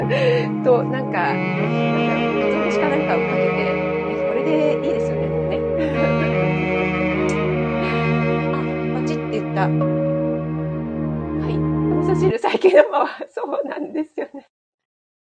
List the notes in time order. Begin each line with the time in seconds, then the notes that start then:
Already playing: D#4 F4
0.06 D#2 D#3 A#3
0.40 G#4 C#5
1.09 A#4
1.25 F#3
1.65 A#3
2.41 G#3
2.81 F#3
4.98 F#4
5.94 A#3
6.34 F#3
7.14 G#3
7.52 A#3
9.43 D#2
9.81 C#5
10.00 F4
10.23 G#4
10.44 C6
11.91 F4